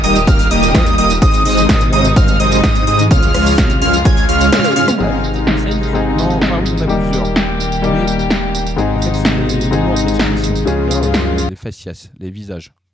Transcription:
Already playing: string section D#3 G3 A#3 G4
0.04 detuned saw bass D#1, supersaw synth G3 A#3 D#4 A#4 D#5, analog synth lead D#6, open hi-hat
0.16 closed hi-hat, tambourine
0.27 detuned saw bass D#1, supersaw synth G3 A#3 D#4 A#4 F5, analog synth lead F6, kick, closed hi-hat, tambourine
0.39 open hi-hat, tambourine
0.51 detuned saw bass D#1, supersaw synth G3 A#3 D#4 A#4 D#5, analog synth lead D#6, open hi-hat
0.63 closed hi-hat, tambourine
0.75 detuned saw bass D#2, supersaw synth G3 A#3, analog synth lead D#6, kick, snare, closed hi-hat, tambourine
0.86 closed hi-hat, tambourine
0.98 detuned saw bass D#1, supersaw synth G3 A#3 D#4 A#4 D#5, analog synth lead D#6, open hi-hat
1.10 closed hi-hat, tambourine
1.22 detuned saw bass G#1, string section C3 D#3 G#3 D#4, supersaw synth G#3 C4 D#4 C5 D#5, analog synth lead D#6, kick, closed hi-hat, tambourine
1.34 closed hi-hat, tambourine
1.45 detuned saw bass G#1, supersaw synth G#3 C4 D#4 C5 D#5, analog synth lead D#6, open hi-hat
1.57 closed hi-hat, tambourine
1.69 detuned saw bass G#1, supersaw synth G#3 C4 C5, analog synth lead D#6, kick, snare, closed hi-hat, tambourine
1.81 closed hi-hat, tambourine
1.93 detuned saw bass G#1, supersaw synth G#3 C4 D#4 C5 D#5, analog synth lead D#6, open hi-hat
2.05 closed hi-hat, tambourine
2.16 detuned saw bass G#1, supersaw synth G#3 C4 D#4 C5 F5, analog synth lead F6, kick, closed hi-hat, tambourine
2.28 closed hi-hat, tambourine
2.40 detuned saw bass G#1, supersaw synth G#3 C4 D#4 C5 D#5, analog synth lead D#6, open hi-hat
2.52 closed hi-hat, tambourine
2.63 detuned saw bass G#2, supersaw synth G#3, analog synth lead D#6, kick, snare, closed hi-hat, tambourine
2.75 closed hi-hat, tambourine
2.87 detuned saw bass G#2, supersaw synth G#3 C4 D#4 C5 D#5, analog synth lead D#6, open hi-hat
2.99 closed hi-hat, tambourine
3.11 detuned saw bass C#2, string section C#3 F3 F4, supersaw synth G#3 C#4 F4 C#5 F5, analog synth lead F6, kick, closed hi-hat, tambourine
3.23 closed hi-hat, tambourine
3.34 detuned saw bass C#2, supersaw synth G#3 C#4 F4 C#5 F5, analog synth lead F6, cross-stick, open hi-hat
3.46 closed hi-hat, tambourine
3.58 detuned saw bass C#2, supersaw synth G#3 C#4 F4 C#5 F5, analog synth lead F6, kick, snare, closed hi-hat, tambourine
3.70 closed hi-hat, tambourine
3.82 detuned saw bass C#2, supersaw synth G#3 C#4 F4 C#5 F5, analog synth lead F6, open hi-hat
3.93 closed hi-hat, tambourine
4.05 detuned saw bass C#2, supersaw synth G#3 C#4 F4 C#5 G#5, analog synth lead G#6, kick, closed hi-hat, tambourine
4.17 open hi-hat, tambourine
4.29 detuned saw bass C#2, supersaw synth G#3 C#4 F4 C#5 F5, analog synth lead F6, open hi-hat
4.41 closed hi-hat, tambourine
4.52 supersaw synth G#3 C#4 F4 C#5 F5, analog synth lead F6, snare, closed hi-hat, high tom, tambourine
4.64 closed hi-hat, high tom, tambourine
4.76 supersaw synth G#3 C#4 F4 C#5 F5, analog synth lead F6, open hi-hat
4.88 cross-stick, closed hi-hat, mid tom, tambourine
4.99 detuned saw bass G#1, grand piano G#2 G#3 C4 D#4 G#4, string section C3 D#3 G#3 D#4, tambourine
5.24 tambourine
5.36 tambourine
5.47 snare, tambourine
5.71 tambourine
5.83 tambourine
5.93 grand piano G#2 G#3 C4 D#4 G#4, tambourine
6.18 tambourine
6.30 tambourine
6.41 snare, tambourine
6.66 tambourine
6.77 tambourine
6.87 detuned saw bass D#1, grand piano G3 A#3 D#4 G4, string section G3 A#3 G4, tambourine
7.13 tambourine
7.25 tambourine
7.36 snare, tambourine
7.60 tambourine
7.72 tambourine
7.82 grand piano G3 A#3 D#4 G4, tambourine
8.07 tambourine
8.19 tambourine
8.30 snare, tambourine
8.55 tambourine
8.66 tambourine
8.76 detuned saw bass G#1, grand piano G#2 G#3 C4 D#4 G#4, string section C3 G#3 D#4, tambourine
9.02 tambourine
9.14 tambourine
9.25 snare, tambourine
9.49 tambourine
9.61 tambourine
9.71 grand piano G#2 G#3 C4 D#4 G#4, tambourine
9.96 tambourine
10.08 tambourine
10.19 snare, tambourine
10.44 tambourine
10.55 tambourine
10.65 detuned saw bass C#2, grand piano C#3 G#3 C#4 F4 G#4, string section C#3 F3 F4, tambourine
10.91 tambourine
11.03 tambourine
11.14 snare, tambourine
11.38 tambourine

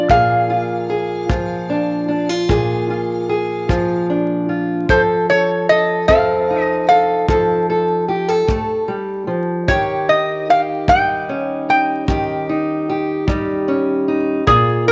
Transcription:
Already playing: steel-string acoustic guitar F3 F4, resonator guitar played with a steel bar D5
0.10 steel-string acoustic guitar A#2 G#4, resonator guitar played with a steel bar F5, kick
0.50 steel-string acoustic guitar F4
0.90 steel-string acoustic guitar G#4
1.29 steel-string acoustic guitar F3 F4, kick
1.70 steel-string acoustic guitar D4
2.08 steel-string acoustic guitar D4
2.29 steel-string acoustic guitar F4
2.49 steel-string acoustic guitar A#2 G#4, kick
2.90 steel-string acoustic guitar F4
3.29 steel-string acoustic guitar G#4
3.69 steel-string acoustic guitar F3 F4, kick
4.10 steel-string acoustic guitar D4
4.49 steel-string acoustic guitar F4
4.89 steel-string acoustic guitar F3 A4, resonator guitar played with a steel bar C5, kick
5.30 steel-string acoustic guitar A4, resonator guitar played with a steel bar C#5
5.69 steel-string acoustic guitar A4, resonator guitar played with a steel bar D#5
6.08 steel-string acoustic guitar C4 A4, resonator guitar played with a steel bar F5, kick
6.50 steel-string acoustic guitar D#4
6.64 resonator guitar played with a steel bar D#5
6.89 steel-string acoustic guitar A4, resonator guitar played with a steel bar F5
7.29 steel-string acoustic guitar F3 A4, kick
7.70 steel-string acoustic guitar A4
8.08 steel-string acoustic guitar G4
8.28 steel-string acoustic guitar A4
8.47 steel-string acoustic guitar A3, kick
8.88 steel-string acoustic guitar G3
9.27 steel-string acoustic guitar F3
9.68 steel-string acoustic guitar D#3 G4, resonator guitar played with a steel bar C#5, kick
10.09 steel-string acoustic guitar D#4, resonator guitar played with a steel bar D#5
10.49 steel-string acoustic guitar G4, resonator guitar played with a steel bar F5
10.88 steel-string acoustic guitar G3 D#4, resonator guitar played with a steel bar G5, kick
11.29 steel-string acoustic guitar C#4
11.69 steel-string acoustic guitar D#4, resonator guitar played with a steel bar G5
12.08 steel-string acoustic guitar D#3 G4, kick
12.49 steel-string acoustic guitar D#4
12.89 steel-string acoustic guitar G4
13.27 steel-string acoustic guitar G3 D#4, kick
13.68 steel-string acoustic guitar C#4
14.08 steel-string acoustic guitar D#4
14.47 steel-string acoustic guitar A#2 F4, resonator guitar played with a steel bar G#4, kick
14.88 resonator guitar played with a steel bar A#4

